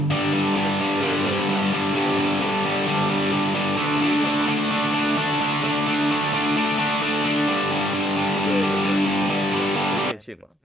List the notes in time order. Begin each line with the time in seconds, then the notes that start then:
0.10 G2 D3 G3
0.33 G2 D3 G3
0.56 G2 D3 G3
0.80 G2 D3 G3
1.02 G2 D3 G3
1.26 G2 D3 G3
1.49 G2 D3 G3
1.73 G2 D3 G3
1.95 G2 D3 G3
2.19 G2 D3 G3
2.41 G2 D3 G3
2.65 G2 D3 G3
2.87 G2 D3 G3
3.09 G2 D3 G3
3.32 G2 D3 G3
3.55 G2 D3 G3
3.77 D3 A3 D4
4.01 D3 A3 D4
4.24 D3 A3 D4
4.48 D3 A3 D4
4.71 D3 A3 D4
4.94 D3 A3 D4
5.17 D3 A3 D4
5.40 D3 A3 D4
5.63 D3 A3 D4
5.87 D3 A3 D4
6.11 D3 A3 D4
6.34 D3 A3 D4
6.57 D3 A3 D4
6.79 D3 A3 D4
7.02 D3 A3 D4
7.24 D3 A3 D4
7.48 G2 D3 G3
7.71 G2 D3 G3
7.93 G2 D3 G3
8.17 G2 D3 G3
8.38 G2 D3 G3
8.62 G2 D3 G3
8.84 G2 D3 G3
9.06 G2 D3 G3
9.29 G2 D3 G3
9.53 G2 D3 G3
9.76 G2 D3 G3
9.98 G2 D3 G3